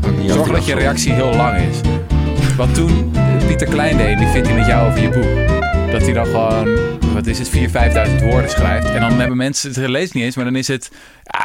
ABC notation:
X:1
M:4/4
L:1/8
Q:"Swing" 1/4=232
K:Am
V:1 name="Clarinet"
z8 | e2 f2 z4 | z8 | e2 c2 z d e g |
^g B d f e2 d B | c d ^d f e =d ^c =c | _B D F B2 z3 | z4 d e d ^c- |
^c ^d3 d ^e d =d |]
V:2 name="Steel-string acoustic guitar"
[C,G,_B,_EG] [B,EG] [C,G,B,EG] z [F,CEA] z [F,CEA] z | [D,F,_B,DA] [B,DA] [D,F,B,DA] z [D,F,B,DA] z [D,F,B,DA] z | [D,F,CDA] [CDA] [D,F,CDA] z [^C,^G,B,^E^G] z [C,G,B,EG] z | [C,E,A,EA] [A,EA] [C,E,A,EA] z [C,E,A,EA] z [C,E,A,EA] z |
[E,B,D^G] [B,DG] [E,B,DG] z [E,B,DG] z [E,B,DG] z | [E,G,CEA] z [E,G,CEA] z [E,G,CEA] z [E,G,CEA] z | [D,F,_B,DG] z [D,F,B,DG] z [^C,E,^A,^C^F] z [C,E,A,CF] z | [F,CDA] z [F,CDA] z [F,CDA] z [F,CDA] z |
[^C,^G,B,^E^G] z [C,G,B,EG] z [C,G,B,EG] z [C,G,B,EG] z |]
V:3 name="Steel-string acoustic guitar"
[C,G,_B,_EG] z [C,G,B,EG] z [F,CEA] z [F,CEA] z | [D,F,_B,DA] z [D,F,B,DA] z [D,F,B,DA] z [D,F,B,DA] z | [D,F,CDA] z [D,F,CDA] z [^C,^G,B,^E^G] z [C,G,B,EG] z | [C,E,G,CEA] z [C,E,G,CEA] z [C,E,G,CEA] z [C,E,G,CEA] z |
[E,B,D^GB] z [E,B,DGB] z [E,B,DGB] z [E,B,DGB] z | z8 | z8 | z8 |
z8 |]
V:4 name="Upright bass" clef=bass
C,, z _B,,,2 F,,2 _E,,2 | _B,,,2 D,,2 A,,2 F,,2 | D,,2 C,,2 ^C,,2 ^D,,2 | C,,2 B,,,2 A,,,2 F,,,2 |
E,,,2 ^G,,,2 C,,2 B,,,2 | A,,,2 D,,2 E,,2 F,,2 | G,,2 F,, z ^F,, z ^D,,2 | F,, z E,,2 D,,2 C,,2 |
^C,, z ^D,,2 ^A,,,2 C,,2 |]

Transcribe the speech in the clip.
zorg dat je reactie. heel lang is. Wat toen Pieter Klein deed, en die fit hij met jou over je boek. Dat hij dan gewoon, wat is het, 4.000, 5.000 woorden schrijft. En dan hebben mensen, het leest niet eens, maar dan is het...